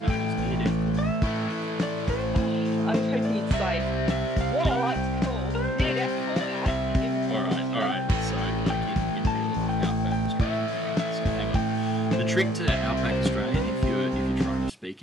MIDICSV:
0, 0, Header, 1, 5, 480
1, 0, Start_track
1, 0, Tempo, 573066
1, 1029, Time_signature, 4, 2, 24, 8
1, 12309, End_track
2, 0, Start_track
2, 0, Title_t, "Electric slide guitar"
2, 0, Program_c, 0, 29
2, 83, Note_on_c, 0, 79, 96
2, 818, Note_off_c, 0, 79, 0
2, 825, Note_on_c, 0, 76, 98
2, 1529, Note_off_c, 0, 76, 0
2, 1533, Note_on_c, 0, 74, 90
2, 1753, Note_off_c, 0, 74, 0
2, 1756, Note_on_c, 0, 72, 92
2, 2457, Note_off_c, 0, 72, 0
2, 2467, Note_on_c, 0, 72, 92
2, 2715, Note_off_c, 0, 72, 0
2, 2721, Note_on_c, 0, 74, 90
2, 2959, Note_off_c, 0, 74, 0
2, 2962, Note_on_c, 0, 76, 102
2, 3402, Note_off_c, 0, 76, 0
2, 3436, Note_on_c, 0, 76, 97
2, 3679, Note_off_c, 0, 76, 0
2, 3691, Note_on_c, 0, 77, 97
2, 3904, Note_off_c, 0, 77, 0
2, 3943, Note_on_c, 0, 79, 102
2, 4648, Note_on_c, 0, 72, 94
2, 4667, Note_off_c, 0, 79, 0
2, 5368, Note_on_c, 0, 74, 92
2, 5379, Note_off_c, 0, 72, 0
2, 5596, Note_on_c, 0, 76, 102
2, 5605, Note_off_c, 0, 74, 0
2, 6553, Note_on_c, 0, 79, 106
2, 6580, Note_off_c, 0, 76, 0
2, 7278, Note_off_c, 0, 79, 0
2, 7288, Note_on_c, 0, 79, 107
2, 7725, Note_off_c, 0, 79, 0
2, 7765, Note_on_c, 0, 81, 104
2, 8091, Note_off_c, 0, 81, 0
2, 8117, Note_on_c, 0, 79, 104
2, 8466, Note_off_c, 0, 79, 0
2, 8476, Note_on_c, 0, 79, 111
2, 8695, Note_off_c, 0, 79, 0
2, 8717, Note_on_c, 0, 76, 105
2, 9199, Note_off_c, 0, 76, 0
2, 9209, Note_on_c, 0, 76, 101
2, 9677, Note_on_c, 0, 79, 112
2, 9692, Note_off_c, 0, 76, 0
2, 10159, Note_on_c, 0, 72, 102
2, 10166, Note_off_c, 0, 79, 0
2, 10387, Note_on_c, 0, 74, 100
2, 10400, Note_off_c, 0, 72, 0
2, 10452, Note_off_c, 0, 74, 0
2, 10618, Note_on_c, 0, 76, 106
2, 10986, Note_on_c, 0, 72, 99
2, 10993, Note_off_c, 0, 76, 0
2, 11342, Note_off_c, 0, 72, 0
2, 11352, Note_on_c, 0, 72, 89
2, 12309, Note_off_c, 0, 72, 0
2, 12309, End_track
3, 0, Start_track
3, 0, Title_t, "Overdriven electric guitar"
3, 0, Program_c, 1, 29
3, 0, Note_on_c, 1, 45, 102
3, 0, Note_on_c, 1, 52, 105
3, 0, Note_on_c, 1, 57, 104
3, 1016, Note_off_c, 1, 45, 0
3, 1029, Note_off_c, 1, 57, 0
3, 1032, Note_on_c, 1, 45, 102
3, 1050, Note_off_c, 1, 52, 0
3, 1053, Note_on_c, 1, 52, 107
3, 1065, Note_on_c, 1, 57, 109
3, 2936, Note_off_c, 1, 45, 0
3, 2945, Note_on_c, 1, 48, 96
3, 2952, Note_off_c, 1, 57, 0
3, 2957, Note_off_c, 1, 52, 0
3, 2960, Note_on_c, 1, 55, 101
3, 2967, Note_on_c, 1, 60, 104
3, 4852, Note_off_c, 1, 48, 0
3, 4861, Note_on_c, 1, 48, 93
3, 4875, Note_off_c, 1, 55, 0
3, 4878, Note_on_c, 1, 55, 103
3, 4889, Note_off_c, 1, 60, 0
3, 4892, Note_on_c, 1, 60, 108
3, 6769, Note_off_c, 1, 48, 0
3, 6775, Note_on_c, 1, 45, 88
3, 6791, Note_off_c, 1, 55, 0
3, 6794, Note_on_c, 1, 52, 94
3, 6803, Note_off_c, 1, 60, 0
3, 6806, Note_on_c, 1, 57, 105
3, 8686, Note_off_c, 1, 45, 0
3, 8701, Note_off_c, 1, 57, 0
3, 8715, Note_on_c, 1, 45, 101
3, 8723, Note_off_c, 1, 52, 0
3, 8727, Note_on_c, 1, 52, 109
3, 8743, Note_on_c, 1, 57, 97
3, 10616, Note_off_c, 1, 45, 0
3, 10623, Note_on_c, 1, 48, 94
3, 10630, Note_off_c, 1, 57, 0
3, 10637, Note_off_c, 1, 52, 0
3, 10640, Note_on_c, 1, 55, 97
3, 10654, Note_on_c, 1, 60, 97
3, 12309, Note_off_c, 1, 48, 0
3, 12309, Note_off_c, 1, 55, 0
3, 12309, Note_off_c, 1, 60, 0
3, 12309, End_track
4, 0, Start_track
4, 0, Title_t, "Fingered electric bass"
4, 0, Program_c, 2, 33
4, 64, Note_on_c, 2, 45, 101
4, 265, Note_off_c, 2, 45, 0
4, 319, Note_on_c, 2, 33, 96
4, 912, Note_off_c, 2, 33, 0
4, 1027, Note_on_c, 2, 45, 108
4, 1227, Note_off_c, 2, 45, 0
4, 1743, Note_on_c, 2, 33, 111
4, 1945, Note_off_c, 2, 33, 0
4, 1982, Note_on_c, 2, 45, 93
4, 2781, Note_off_c, 2, 45, 0
4, 2943, Note_on_c, 2, 36, 99
4, 3543, Note_off_c, 2, 36, 0
4, 3664, Note_on_c, 2, 36, 104
4, 3766, Note_off_c, 2, 36, 0
4, 3898, Note_on_c, 2, 48, 104
4, 4101, Note_off_c, 2, 48, 0
4, 4154, Note_on_c, 2, 36, 92
4, 4749, Note_off_c, 2, 36, 0
4, 4861, Note_on_c, 2, 48, 107
4, 5063, Note_off_c, 2, 48, 0
4, 5586, Note_on_c, 2, 36, 105
4, 5786, Note_off_c, 2, 36, 0
4, 5823, Note_on_c, 2, 48, 98
4, 6621, Note_off_c, 2, 48, 0
4, 6789, Note_on_c, 2, 33, 93
4, 7385, Note_off_c, 2, 33, 0
4, 7509, Note_on_c, 2, 33, 102
4, 7608, Note_off_c, 2, 33, 0
4, 7752, Note_on_c, 2, 45, 100
4, 7949, Note_off_c, 2, 45, 0
4, 8012, Note_on_c, 2, 33, 98
4, 8598, Note_off_c, 2, 33, 0
4, 8714, Note_on_c, 2, 45, 106
4, 8910, Note_off_c, 2, 45, 0
4, 9428, Note_on_c, 2, 33, 106
4, 9626, Note_off_c, 2, 33, 0
4, 9668, Note_on_c, 2, 45, 95
4, 10463, Note_off_c, 2, 45, 0
4, 10625, Note_on_c, 2, 36, 102
4, 11223, Note_off_c, 2, 36, 0
4, 11345, Note_on_c, 2, 36, 97
4, 11445, Note_off_c, 2, 36, 0
4, 11587, Note_on_c, 2, 48, 100
4, 11786, Note_off_c, 2, 48, 0
4, 11832, Note_on_c, 2, 36, 100
4, 12309, Note_off_c, 2, 36, 0
4, 12309, End_track
5, 0, Start_track
5, 0, Title_t, "Drums"
5, 64, Note_on_c, 9, 36, 110
5, 66, Note_on_c, 9, 46, 89
5, 148, Note_off_c, 9, 36, 0
5, 149, Note_off_c, 9, 46, 0
5, 314, Note_on_c, 9, 46, 62
5, 397, Note_off_c, 9, 46, 0
5, 548, Note_on_c, 9, 46, 81
5, 551, Note_on_c, 9, 38, 111
5, 632, Note_off_c, 9, 46, 0
5, 634, Note_off_c, 9, 38, 0
5, 790, Note_on_c, 9, 46, 65
5, 874, Note_off_c, 9, 46, 0
5, 1022, Note_on_c, 9, 36, 114
5, 1025, Note_on_c, 9, 46, 95
5, 1106, Note_off_c, 9, 36, 0
5, 1109, Note_off_c, 9, 46, 0
5, 1258, Note_on_c, 9, 46, 69
5, 1342, Note_off_c, 9, 46, 0
5, 1503, Note_on_c, 9, 46, 93
5, 1506, Note_on_c, 9, 38, 127
5, 1587, Note_off_c, 9, 46, 0
5, 1589, Note_off_c, 9, 38, 0
5, 1737, Note_on_c, 9, 46, 65
5, 1740, Note_on_c, 9, 36, 87
5, 1821, Note_off_c, 9, 46, 0
5, 1824, Note_off_c, 9, 36, 0
5, 1973, Note_on_c, 9, 46, 81
5, 1978, Note_on_c, 9, 36, 122
5, 2057, Note_off_c, 9, 46, 0
5, 2061, Note_off_c, 9, 36, 0
5, 2221, Note_on_c, 9, 46, 64
5, 2305, Note_off_c, 9, 46, 0
5, 2462, Note_on_c, 9, 46, 77
5, 2464, Note_on_c, 9, 38, 107
5, 2545, Note_off_c, 9, 46, 0
5, 2548, Note_off_c, 9, 38, 0
5, 2699, Note_on_c, 9, 46, 62
5, 2783, Note_off_c, 9, 46, 0
5, 2939, Note_on_c, 9, 36, 118
5, 2941, Note_on_c, 9, 49, 101
5, 3023, Note_off_c, 9, 36, 0
5, 3025, Note_off_c, 9, 49, 0
5, 3183, Note_on_c, 9, 46, 61
5, 3266, Note_off_c, 9, 46, 0
5, 3415, Note_on_c, 9, 46, 90
5, 3418, Note_on_c, 9, 38, 126
5, 3499, Note_off_c, 9, 46, 0
5, 3501, Note_off_c, 9, 38, 0
5, 3656, Note_on_c, 9, 36, 84
5, 3657, Note_on_c, 9, 46, 69
5, 3740, Note_off_c, 9, 36, 0
5, 3741, Note_off_c, 9, 46, 0
5, 3895, Note_on_c, 9, 46, 81
5, 3896, Note_on_c, 9, 36, 114
5, 3979, Note_off_c, 9, 46, 0
5, 3980, Note_off_c, 9, 36, 0
5, 4138, Note_on_c, 9, 46, 64
5, 4222, Note_off_c, 9, 46, 0
5, 4370, Note_on_c, 9, 46, 83
5, 4373, Note_on_c, 9, 38, 113
5, 4454, Note_off_c, 9, 46, 0
5, 4456, Note_off_c, 9, 38, 0
5, 4609, Note_on_c, 9, 46, 63
5, 4693, Note_off_c, 9, 46, 0
5, 4845, Note_on_c, 9, 46, 91
5, 4855, Note_on_c, 9, 36, 115
5, 4928, Note_off_c, 9, 46, 0
5, 4939, Note_off_c, 9, 36, 0
5, 5095, Note_on_c, 9, 46, 70
5, 5179, Note_off_c, 9, 46, 0
5, 5327, Note_on_c, 9, 46, 94
5, 5329, Note_on_c, 9, 38, 118
5, 5411, Note_off_c, 9, 46, 0
5, 5413, Note_off_c, 9, 38, 0
5, 5575, Note_on_c, 9, 46, 69
5, 5579, Note_on_c, 9, 36, 86
5, 5658, Note_off_c, 9, 46, 0
5, 5663, Note_off_c, 9, 36, 0
5, 5818, Note_on_c, 9, 46, 89
5, 5820, Note_on_c, 9, 36, 122
5, 5901, Note_off_c, 9, 46, 0
5, 5904, Note_off_c, 9, 36, 0
5, 6051, Note_on_c, 9, 46, 67
5, 6135, Note_off_c, 9, 46, 0
5, 6290, Note_on_c, 9, 46, 78
5, 6293, Note_on_c, 9, 38, 103
5, 6374, Note_off_c, 9, 46, 0
5, 6377, Note_off_c, 9, 38, 0
5, 6536, Note_on_c, 9, 46, 61
5, 6620, Note_off_c, 9, 46, 0
5, 6781, Note_on_c, 9, 49, 113
5, 6782, Note_on_c, 9, 36, 116
5, 6865, Note_off_c, 9, 49, 0
5, 6866, Note_off_c, 9, 36, 0
5, 7019, Note_on_c, 9, 46, 60
5, 7103, Note_off_c, 9, 46, 0
5, 7255, Note_on_c, 9, 46, 83
5, 7258, Note_on_c, 9, 38, 114
5, 7339, Note_off_c, 9, 46, 0
5, 7341, Note_off_c, 9, 38, 0
5, 7505, Note_on_c, 9, 36, 88
5, 7505, Note_on_c, 9, 46, 60
5, 7589, Note_off_c, 9, 36, 0
5, 7589, Note_off_c, 9, 46, 0
5, 7746, Note_on_c, 9, 46, 80
5, 7747, Note_on_c, 9, 36, 118
5, 7830, Note_off_c, 9, 46, 0
5, 7831, Note_off_c, 9, 36, 0
5, 7992, Note_on_c, 9, 46, 61
5, 8076, Note_off_c, 9, 46, 0
5, 8230, Note_on_c, 9, 46, 88
5, 8233, Note_on_c, 9, 38, 114
5, 8314, Note_off_c, 9, 46, 0
5, 8317, Note_off_c, 9, 38, 0
5, 8468, Note_on_c, 9, 46, 62
5, 8552, Note_off_c, 9, 46, 0
5, 8708, Note_on_c, 9, 36, 123
5, 8709, Note_on_c, 9, 46, 85
5, 8792, Note_off_c, 9, 36, 0
5, 8793, Note_off_c, 9, 46, 0
5, 8947, Note_on_c, 9, 46, 68
5, 9030, Note_off_c, 9, 46, 0
5, 9186, Note_on_c, 9, 46, 94
5, 9189, Note_on_c, 9, 38, 121
5, 9270, Note_off_c, 9, 46, 0
5, 9272, Note_off_c, 9, 38, 0
5, 9427, Note_on_c, 9, 36, 86
5, 9428, Note_on_c, 9, 46, 68
5, 9511, Note_off_c, 9, 36, 0
5, 9512, Note_off_c, 9, 46, 0
5, 9667, Note_on_c, 9, 36, 106
5, 9667, Note_on_c, 9, 46, 89
5, 9751, Note_off_c, 9, 36, 0
5, 9751, Note_off_c, 9, 46, 0
5, 9910, Note_on_c, 9, 46, 64
5, 9993, Note_off_c, 9, 46, 0
5, 10143, Note_on_c, 9, 46, 81
5, 10146, Note_on_c, 9, 38, 106
5, 10227, Note_off_c, 9, 46, 0
5, 10230, Note_off_c, 9, 38, 0
5, 10380, Note_on_c, 9, 46, 65
5, 10463, Note_off_c, 9, 46, 0
5, 10617, Note_on_c, 9, 49, 110
5, 10621, Note_on_c, 9, 36, 125
5, 10701, Note_off_c, 9, 49, 0
5, 10705, Note_off_c, 9, 36, 0
5, 10865, Note_on_c, 9, 46, 66
5, 10948, Note_off_c, 9, 46, 0
5, 11101, Note_on_c, 9, 46, 85
5, 11104, Note_on_c, 9, 38, 127
5, 11185, Note_off_c, 9, 46, 0
5, 11187, Note_off_c, 9, 38, 0
5, 11342, Note_on_c, 9, 36, 87
5, 11343, Note_on_c, 9, 46, 64
5, 11425, Note_off_c, 9, 36, 0
5, 11427, Note_off_c, 9, 46, 0
5, 11581, Note_on_c, 9, 36, 111
5, 11582, Note_on_c, 9, 46, 81
5, 11665, Note_off_c, 9, 36, 0
5, 11666, Note_off_c, 9, 46, 0
5, 11825, Note_on_c, 9, 46, 60
5, 11908, Note_off_c, 9, 46, 0
5, 12064, Note_on_c, 9, 46, 87
5, 12066, Note_on_c, 9, 38, 117
5, 12148, Note_off_c, 9, 46, 0
5, 12150, Note_off_c, 9, 38, 0
5, 12309, End_track
0, 0, End_of_file